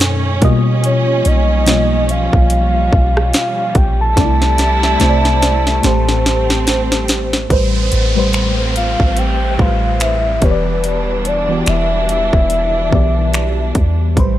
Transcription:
0.00 0.39 F#2 loud
0.00 0.41 B2 medium
0.00 0.39 D#3 medium
0.00 0.38 A3 medium
0.00 0.44 A3 medium
0.00 4.13 C#4 medium
0.00 0.44 D#4 medium
0.00 0.44 A4 loud
0.00 snare loud
0.00 closed hi-hat medium
0.00 downlifter medium
0.41 1.44 B2 loud
0.41 1.22 B2 loud
0.41 4.13 F3 medium
0.41 1.45 G3 medium
0.41 7.46 G3 medium
0.41 1.45 A#3 medium
0.41 1.45 F4 medium
0.41 1.46 D#5 loud
0.41 kick loud
0.41 closed hi-hat medium
0.84 1.29 C#5 medium
0.84 closed hi-hat medium
1.25 2.29 B1 loud
1.25 2.12 D#5 loud
1.25 closed hi-hat medium
1.66 2.95 B2 medium
1.66 2.96 G3 medium
1.66 2.96 A#3 medium
1.66 2.96 F4 medium
1.66 2.97 D#5 medium
1.66 snare loud
1.66 closed hi-hat medium
2.09 3.34 F5 loud
2.09 closed hi-hat medium
2.33 2.90 B1 loud
2.33 kick medium
2.50 closed hi-hat medium
2.93 3.32 B1 medium
2.93 kick medium
3.17 cross-stick loud
3.33 3.78 F5 loud
3.33 snare loud
3.33 closed hi-hat medium
3.75 4.15 A#1 loud
3.75 4.00 G5 loud
3.75 kick loud
3.75 closed hi-hat medium
4.01 7.05 A5 loud
4.16 4.97 C2 loud
4.16 4.84 C3 medium
4.16 5.82 C3 medium
4.16 7.47 A3 medium
4.16 4.84 A3 medium
4.16 5.82 D4 medium
4.16 4.25 D4 medium
4.16 5.82 E4 medium
4.16 4.86 D5 medium
4.16 kick loud
4.16 snare medium
4.16 closed hi-hat medium
4.25 4.88 E4 medium
4.42 snare medium
4.58 snare medium
4.58 closed hi-hat medium
4.83 snare medium
4.99 5.81 C2 loud
4.99 5.83 C3 medium
4.99 5.83 A3 medium
4.99 5.84 E4 medium
4.99 5.09 C5 medium
4.99 snare medium
4.99 closed hi-hat medium
5.10 5.88 D5 loud
5.25 snare medium
5.42 snare medium
5.42 closed hi-hat medium
5.67 snare medium
5.83 7.47 A1 loud
5.83 7.18 A2 loud
5.83 7.18 A3 medium
5.83 7.49 C4 loud
5.83 7.19 G4 medium
5.83 7.20 C5 loud
5.83 snare medium
5.83 closed hi-hat medium
6.09 snare medium
6.26 snare medium
6.50 snare medium
6.67 snare loud
6.67 closed hi-hat medium
6.92 snare medium
7.08 snare loud
7.08 closed hi-hat medium
7.33 snare medium
7.49 7.90 A1 loud
7.49 7.99 A2 medium
7.49 14.13 G3 medium
7.49 8.00 G3 medium
7.49 10.39 A3 medium
7.49 10.39 C4 medium
7.49 8.00 B4 medium
7.49 8.01 C5 medium
7.49 kick loud
7.49 closed hi-hat medium
7.49 downlifter medium
7.92 8.96 A1 loud
7.92 closed hi-hat medium
8.15 9.26 A2 medium
8.15 9.26 G3 medium
8.15 9.27 B4 medium
8.15 9.28 C5 loud
8.33 finger snap loud
8.33 closed hi-hat medium
8.76 9.20 F5 loud
8.76 closed hi-hat medium
9.00 9.57 A1 medium
9.00 kick medium
9.17 9.62 G5 loud
9.17 closed hi-hat medium
9.58 10.39 A1 medium
9.58 10.41 A2 medium
9.58 10.42 G3 medium
9.58 10.43 B4 medium
9.58 10.43 C5 medium
9.58 10.03 F5 loud
9.58 kick medium
10.00 10.45 E5 loud
10.00 finger snap loud
10.00 closed hi-hat medium
10.41 11.63 E1 medium
10.41 11.25 E3 medium
10.41 14.13 E3 medium
10.41 11.25 B3 medium
10.41 14.13 D4 medium
10.41 11.26 G4 medium
10.41 11.29 B4 medium
10.41 10.51 C#5 medium
10.41 kick medium
10.41 closed hi-hat medium
10.51 11.30 D5 medium
10.84 closed hi-hat medium
11.25 11.70 D5 medium
11.25 closed hi-hat medium
11.48 12.59 E3 medium
11.48 12.60 B3 medium
11.48 11.56 F#4 medium
11.48 12.61 D5 medium
11.57 12.63 G4 medium
11.66 12.31 E1 loud
11.66 12.10 E5 medium
11.66 finger snap medium
11.66 closed hi-hat medium
12.09 13.72 E5 loud
12.09 closed hi-hat medium
12.33 12.90 E1 medium
12.33 kick medium
12.50 closed hi-hat medium
12.91 13.72 B1 loud
12.91 13.90 E3 medium
12.91 13.90 B3 medium
12.91 13.91 G4 medium
12.91 13.91 D5 medium
12.91 kick medium
13.34 finger snap loud
13.34 closed hi-hat medium
13.75 14.15 E2 loud
13.75 kick medium
13.75 closed hi-hat medium
14.16 14.39 A1 loud
14.16 14.39 A2 medium
14.16 14.39 G3 medium
14.16 14.39 A3 medium
14.16 14.39 C4 medium
14.16 14.39 B4 medium
14.16 14.39 C5 medium
14.16 kick loud
14.16 closed hi-hat medium

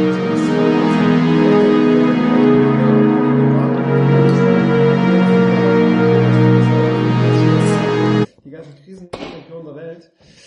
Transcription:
0.00 1.67 E3 medium
0.00 1.67 G#3 medium
0.00 3.31 B3 medium
0.00 3.30 D#4 medium
0.00 3.31 G#4 medium
1.69 4.97 C#3 medium
1.69 3.33 A3 medium
3.34 6.62 F#3 medium
3.34 6.62 A#3 medium
3.34 4.98 E4 medium
3.34 6.62 A#4 medium
5.00 8.25 B2 medium
5.00 8.25 D#4 medium
6.66 8.25 E3 medium
6.66 8.25 G#3 medium
6.66 8.25 G#4 loud

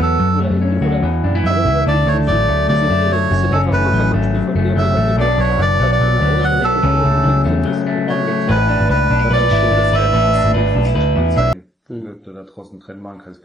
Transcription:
0.00 0.17 E2 medium
0.00 0.19 E3 medium
0.00 0.19 F#3 medium
0.00 0.24 B3 medium
0.00 0.82 F#4 medium
0.00 0.40 A4 medium
0.19 0.46 F#2 medium
0.19 1.03 F#3 medium
0.40 1.07 A3 medium
0.50 0.77 F#2 medium
0.61 1.07 C#4 medium
0.81 0.99 D2 medium
0.81 1.38 F#4 medium
1.02 1.20 E2 medium
1.02 1.87 E3 medium
1.24 1.42 F#2 medium
1.24 1.35 D4 medium
1.35 1.65 E4 soft
1.44 1.66 F#2 medium
1.44 1.91 B3 medium
1.44 1.84 E5 medium
1.65 1.83 C#2 medium
1.65 1.91 E4 medium
1.86 2.04 D2 medium
1.86 3.36 D3 medium
1.86 3.36 D4 medium
1.86 2.09 D5 medium
2.06 2.30 D2 medium
2.06 2.48 A3 medium
2.06 2.17 C#5 medium
2.27 2.46 A1 medium
2.27 2.69 F#3 medium
2.27 2.67 D5 medium
2.49 2.66 D2 medium
2.49 2.90 A3 medium
2.69 2.87 D2 medium
2.69 3.10 F#3 medium
2.69 3.12 D5 medium
2.89 3.25 F#2 medium
2.89 3.36 A3 medium
3.10 3.93 F#3 medium
3.10 3.54 C#5 medium
3.31 3.49 F#1 medium
3.31 3.51 F#2 medium
3.51 3.69 F#1 medium
3.51 5.18 F#2 medium
3.51 5.18 C#4 medium
3.51 3.62 A4 medium
3.71 3.90 F#1 loud
3.71 4.13 A3 medium
3.71 4.11 B4 medium
3.92 4.10 A1 medium
3.92 4.35 F#3 medium
4.13 4.40 G#1 medium
4.13 4.55 A3 medium
4.35 4.76 F#3 medium
4.55 4.73 F#1 medium
4.55 4.96 A3 medium
4.75 4.93 F#1 medium
4.75 5.59 F#3 medium
4.75 5.16 E5 medium
4.97 5.14 A1 medium
4.97 5.22 A3 medium
5.16 5.35 B1 medium
5.16 6.83 B2 medium
5.16 6.83 D4 medium
5.16 5.40 D5 medium
5.38 5.56 B1 medium
5.38 5.78 B3 medium
5.38 5.60 C#5 medium
5.58 5.76 F#1 medium
5.58 6.01 F#3 medium
5.58 5.91 D5 loud
5.79 5.97 B1 medium
5.79 6.20 B3 medium
5.92 6.44 D5 medium
6.00 6.18 B1 medium
6.00 6.41 F#3 medium
6.21 6.62 D2 medium
6.21 6.61 B3 medium
6.41 6.87 F#3 medium
6.41 6.64 F#5 loud
6.62 6.80 B1 medium
6.62 6.87 B3 medium
6.62 7.42 A4 medium
6.83 7.01 C#2 medium
6.83 8.48 C#3 medium
6.83 8.48 C#4 medium
7.04 7.22 C#2 medium
7.04 7.43 A3 medium
7.24 7.42 C#2 medium
7.24 7.64 F#3 medium
7.44 7.63 E2 medium
7.44 7.85 A3 medium
7.66 8.07 F#3 medium
7.86 8.26 A3 medium
8.08 8.53 F#3 medium
8.08 8.51 C#5 medium
8.28 8.52 A3 medium
8.48 8.75 A1 medium
8.48 10.12 A2 medium
8.48 8.88 B4 medium
8.69 9.09 D4 medium
8.80 8.88 G#1 medium
8.89 9.07 C#2 medium
8.89 9.29 B4 medium
8.89 9.32 B4 medium
9.10 9.28 B1 medium
9.10 9.19 D4 medium
9.19 9.50 E4 medium
9.30 9.48 B1 medium
9.30 9.92 B4 medium
9.30 9.95 D5 loud
9.51 9.69 G#1 medium
9.51 10.74 E4 medium
9.70 9.89 G#1 loud
9.70 10.33 D4 medium
9.92 10.10 G#1 medium
9.92 10.12 B4 medium
9.92 10.51 E5 loud
10.13 10.39 A1 loud
10.13 11.53 A2 medium
10.13 10.53 B4 medium
10.34 10.74 D4 medium
10.44 10.53 G#1 medium
10.54 10.72 G#1 medium
10.54 10.94 B4 medium
10.75 10.93 B1 medium
10.75 10.85 D4 medium
10.85 11.14 E4 medium
10.95 11.13 D2 loud
10.95 11.53 B4 medium
11.16 11.34 E2 medium
11.16 11.53 E4 medium
11.36 11.53 B1 medium
11.36 11.53 D4 medium
11.36 11.53 E5 medium

